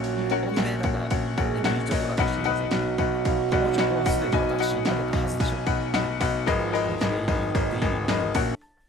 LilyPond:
<<
  \new Staff \with { instrumentName = "Upright piano" } { \time 4/4 \key b \lydian \tempo 4 = 112 <cis' fis' ais' cis'' fis''>8 <cis' fis' ais' cis'' fis''>8 <cis' fis' ais' cis'' fis''>8 <cis' fis' ais' cis'' fis''>8 <cis' fis' ais' cis'' fis''>8 <cis' fis' ais' cis'' fis''>8 <cis' fis' ais' cis'' fis''>8 <cis' fis' ais' cis'' dis''>8 | <dis' fis' b' dis'' fis''>8 <dis' fis' b' dis'' fis''>8 <dis' fis' b' dis'' fis''>8 <dis' fis' b' dis'' fis''>8 <dis' fis' b' dis'' eis''>8 <dis' fis' b' dis'' fis''>8 <dis' fis' b' dis'' fis''>8 <dis' fis' b' dis'' fis''>8 | <dis' fis' b' dis'' gis''>8 <dis' fis' b' dis'' fis''>8 <dis' fis' b' dis'' fis''>8 <dis' fis' b' dis'' eis''>8 <dis' fis' b' dis'' gis''>8 <dis' fis' b' dis'' fis''>8 <dis' fis' b' dis'' fis''>8 <dis' fis' b' dis'' fis''>8 | <dis' gis' ais' b' dis''>8 <dis' gis' ais' b' dis''>8 <dis' gis' ais' b' dis''>8 <dis' gis' ais' b' dis''>8 <dis' gis' ais' b' cis''>8 <dis' gis' ais' b' dis''>8 <dis' gis' ais' b' dis''>8 <cis' fis' ais' cis'' fis''>8 | }
  \new Staff \with { instrumentName = "Upright piano" } { \clef bass \time 4/4 \key b \lydian <ais, ais>4 r2. | <b, fis>4. r2 r8 | <b, fis>4. r2 r8 | <gis, dis>4. r2 <ais, ais>8 | }
  \new Staff \with { instrumentName = "French horn section" } { \time 4/4 \key b \lydian <fis fis'>2 r8 <gis gis'>4 r8 | <fis fis'>1~ | <fis fis'>2.~ <fis fis'>8 r8 | <eis eis'>4 r8 <dis dis'>4. r8 <cis cis'>8 | }
  \new Staff \with { instrumentName = "Grand piano" } { \clef bass \time 4/4 \key b \lydian ais,,4 ais,,8 ais,,8 ais,,8 ais,,8 ais,,8 ais,,8 | b,,4 b,,8 b,,8 b,,8 b,,8 b,,8 b,,8 | b,,4 b,,8 b,,8 b,,8 b,,8 b,,8 b,,8 | gis,,4 gis,,8 gis,,8 gis,,8 gis,,8 gis,,8 ais,,8 | }
  \new DrumStaff \with { instrumentName = "Drums" } \drummode { \time 4/4 cymr16 sn16 cymr8 <cymr sn>8 <bd cymr>8 <bd cymr>8 <bd cymr>8 <cymr sn>8 <hho bd cymr>8 | <bd cymr>8 cymr8 <cymr sn>8 <bd cymr>8 <bd cymr>8 <bd cymr>8 <cymr sn>8 <hho bd cymr>8 | <bd cymr>8 cymr8 <cymr sn>8 <bd cymr>8 <bd cymr>8 <bd cymr>8 <cymr sn>8 <hho bd cymr>8 | <bd cymr>8 cymr8 <cymr sn>8 <bd cymr>8 <bd cymr>8 <bd cymr>8 <cymr sn>8 <hho bd cymr>8 | }
>>